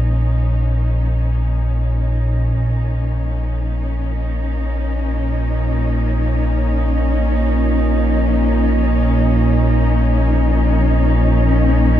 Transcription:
0.00 2.53 A#1 medium
0.00 2.51 A#2 medium
0.00 11.99 F3 soft
0.00 11.99 A#3 medium
0.00 11.99 C#4 medium
0.00 11.99 D#4 medium
2.53 11.99 A#1 medium
2.53 11.99 A#2 medium

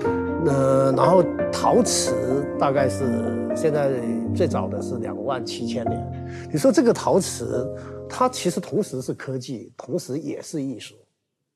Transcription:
0.04 1.35 F2 soft
0.04 1.05 A#4 medium
0.29 0.63 D4 soft
0.50 0.86 F4 soft
0.71 0.94 D#4 soft
0.93 1.30 F4 soft
1.03 1.38 C5 medium
1.17 1.53 D4 soft
1.39 1.76 F3 soft
1.39 2.07 D5 medium
1.62 1.98 D4 soft
1.86 2.22 F4 soft
2.07 2.31 D#4 soft
2.07 2.78 C5 medium
2.31 2.69 F4 soft
2.55 2.78 D4 soft
2.77 4.20 G2 soft
2.77 3.50 D5 medium
3.01 3.40 A#3 soft
3.26 3.65 F4 soft
3.50 3.75 D#4 soft
3.50 5.03 D#5 medium
3.75 4.15 F4 soft
4.01 4.40 A#3 soft
4.26 5.81 G2 soft
4.51 4.92 G3 soft
4.77 5.19 F4 soft
5.04 5.30 D#4 soft
5.31 5.75 F4 soft
5.61 5.86 A#3 soft
5.86 9.07 F2 soft
5.86 9.07 C3 soft
5.86 9.07 F5 soft
7.51 9.07 G#4 soft
7.51 9.07 C5 soft
7.51 9.07 D#5 soft

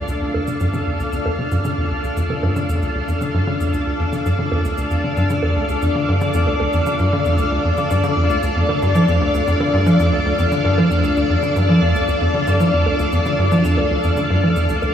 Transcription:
0.00 14.93 D4 medium
0.00 14.93 A4 medium
0.00 14.93 D5 medium
0.00 14.93 F5 medium
0.08 0.15 D2 medium
0.08 cabasa medium
0.21 0.29 D2 medium
0.34 0.42 F2 medium
0.34 low bongo medium
0.47 0.55 D3 medium
0.47 cabasa soft
0.60 0.71 G2 loud
0.60 cabasa medium
0.73 0.81 D3 medium
0.73 cabasa soft
0.87 0.97 F2 medium
0.99 1.07 D2 medium
0.99 cabasa soft
1.12 1.20 D2 medium
1.12 cabasa medium
1.26 1.33 F2 medium
1.26 low bongo medium
1.39 1.46 D3 medium
1.51 1.62 G2 loud
1.51 cabasa soft
1.65 1.72 D3 loud
1.65 cabasa medium
1.78 1.89 F2 medium
1.91 1.98 D2 medium
2.04 2.11 D2 medium
2.04 cabasa soft
2.17 2.24 F2 medium
2.17 cabasa medium
2.30 2.37 D3 medium
2.30 low bongo medium
2.43 2.54 G2 loud
2.43 low bongo medium
2.56 2.63 D3 medium
2.56 cabasa soft
2.69 2.80 F2 medium
2.69 cabasa medium
2.82 2.89 D2 medium
2.82 cabasa soft
2.95 3.02 D2 medium
3.08 3.15 F2 medium
3.08 cabasa soft
3.21 3.28 D3 medium
3.21 cabasa medium
3.34 3.45 G2 loud
3.47 3.54 D3 loud
3.60 3.71 F2 medium
3.60 cabasa soft
3.73 3.81 D2 medium
3.73 cabasa medium
3.86 3.94 D2 medium
3.99 4.07 F2 medium
4.12 4.20 D3 medium
4.12 cabasa soft
4.26 4.36 G2 medium
4.26 cabasa medium
4.39 4.46 D3 medium
4.52 4.63 F2 medium
4.52 low bongo medium
4.65 4.72 D2 medium
4.65 cabasa medium
4.78 4.85 D2 medium
4.78 cabasa medium
4.91 4.98 F2 medium
4.91 cabasa soft
5.04 5.11 D3 medium
5.17 5.28 G2 loud
5.17 cabasa soft
5.30 5.37 D3 medium
5.30 cabasa medium
5.43 5.54 F2 medium
5.43 low bongo medium
5.56 5.63 D2 medium
5.69 5.76 D2 medium
5.69 cabasa soft
5.82 5.89 F2 medium
5.82 cabasa medium
5.95 6.02 D3 medium
6.08 6.19 G2 loud
6.21 6.28 D3 medium
6.21 cabasa soft
6.34 6.45 F2 medium
6.34 cabasa medium
6.47 6.55 D2 medium
6.47 low bongo soft
6.60 6.68 D2 medium
6.60 low bongo medium
6.73 6.81 F2 medium
6.73 cabasa medium
6.86 6.94 D3 medium
6.86 cabasa medium
6.99 7.10 G2 loud
6.99 cabasa soft
7.13 7.20 D3 loud
7.25 7.36 F2 medium
7.25 cabasa soft
7.38 7.46 D2 medium
7.38 cabasa medium
7.51 7.59 D2 medium
7.65 7.72 F2 medium
7.77 7.85 D3 medium
7.77 cabasa medium
7.91 8.02 G2 medium
7.91 cabasa medium
8.03 8.11 D3 loud
8.03 cabasa soft
8.17 8.28 F2 medium
8.30 8.37 D2 medium
8.30 cabasa soft
8.43 8.50 D2 medium
8.43 cabasa medium
8.56 8.63 F2 medium
8.69 8.76 D3 medium
8.69 low bongo medium
8.82 8.93 G2 medium
8.82 cabasa soft
8.95 9.06 F3 medium
8.95 cabasa medium
9.08 9.19 F2 medium
9.08 cabasa soft
9.21 9.28 D2 medium
9.34 9.41 D2 medium
9.34 cabasa soft
9.47 9.55 F2 medium
9.47 cabasa medium
9.60 9.68 D3 medium
9.60 low bongo medium
9.73 9.84 G2 loud
9.86 9.97 F3 medium
9.86 cabasa soft
9.99 10.10 F2 medium
9.99 cabasa medium
10.13 10.20 D2 medium
10.25 10.33 D2 medium
10.39 10.46 F2 medium
10.39 cabasa soft
10.52 10.59 D3 medium
10.52 cabasa medium
10.65 10.76 G2 medium
10.65 low bongo soft
10.78 10.89 F3 medium
10.78 low bongo medium
10.91 11.02 F2 medium
10.91 cabasa soft
11.04 11.11 D2 medium
11.04 cabasa medium
11.17 11.24 D2 medium
11.17 cabasa soft
11.30 11.37 F2 medium
11.43 11.50 D3 medium
11.43 cabasa soft
11.56 11.67 G2 loud
11.56 cabasa medium
11.69 11.80 F3 medium
11.82 11.93 F2 medium
11.95 12.02 D2 medium
11.95 cabasa soft
12.08 12.15 D2 medium
12.08 cabasa medium
12.21 12.28 F2 medium
12.34 12.41 D3 medium
12.47 12.58 G2 loud
12.47 cabasa soft
12.60 12.71 F3 medium
12.60 cabasa medium
12.73 12.84 F2 medium
12.86 12.94 D2 medium
12.86 low bongo medium
12.99 13.07 D2 medium
12.99 cabasa soft
13.12 13.20 F2 medium
13.12 cabasa medium
13.25 13.33 D3 medium
13.25 cabasa soft
13.38 13.49 G2 loud
13.51 13.63 F3 medium
13.51 cabasa soft
13.65 13.76 F2 medium
13.65 cabasa medium
13.78 13.85 D2 medium
13.78 low bongo medium
13.91 13.98 D2 medium
14.03 14.11 F2 medium
14.03 cabasa soft
14.17 14.24 D3 medium
14.17 cabasa medium
14.30 14.41 G2 loud
14.43 14.54 F3 medium
14.56 14.67 F2 medium
14.56 cabasa soft
14.69 14.76 D2 medium
14.69 cabasa medium
14.82 14.89 D2 medium
14.82 low bongo medium
14.82 cabasa soft

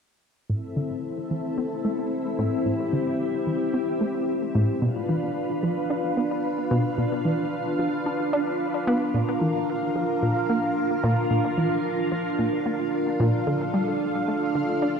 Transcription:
0.49 0.58 A2 medium
0.49 4.78 C4 medium
0.49 4.78 E4 medium
0.49 2.63 A4 medium
0.49 4.78 E5 medium
0.77 0.90 D3 medium
1.31 1.44 E3 medium
1.58 1.71 C4 medium
1.85 1.93 A3 medium
2.39 2.52 A2 medium
2.66 2.74 A2 medium
2.66 4.80 G4 medium
2.93 3.07 D3 medium
3.47 3.61 E3 medium
3.74 3.88 C4 medium
4.01 4.09 A3 medium
4.55 4.69 A2 medium
4.82 4.90 B2 medium
4.82 13.43 D4 medium
4.82 15.00 F4 medium
4.82 9.11 B4 medium
4.82 9.10 F5 medium
5.09 5.23 E3 medium
5.63 5.77 F3 medium
5.90 6.04 D4 medium
6.17 6.25 B3 medium
6.71 6.85 B2 loud
6.98 7.06 B2 medium
7.25 7.39 E3 medium
7.79 7.93 F3 medium
8.06 8.20 D4 medium
8.33 8.54 D4 medium
8.87 9.01 B3 loud
9.14 9.23 A#2 medium
9.14 13.43 A#4 medium
9.14 13.43 F5 medium
9.41 9.55 E3 medium
9.95 10.09 F3 medium
10.22 10.36 A#2 medium
10.49 10.58 A#3 medium
11.04 11.17 A#2 medium
11.31 11.39 A#2 medium
11.58 11.71 E3 medium
12.12 12.25 F3 medium
12.39 12.52 A#2 medium
12.66 12.74 A#3 medium
13.20 13.34 A#2 loud
13.47 13.55 D3 medium
13.47 15.00 D4 medium
13.47 15.00 A4 medium
13.47 15.00 F5 medium
13.74 13.88 G3 medium
14.28 14.42 A3 medium
14.55 14.69 D3 medium
14.82 14.90 D4 medium

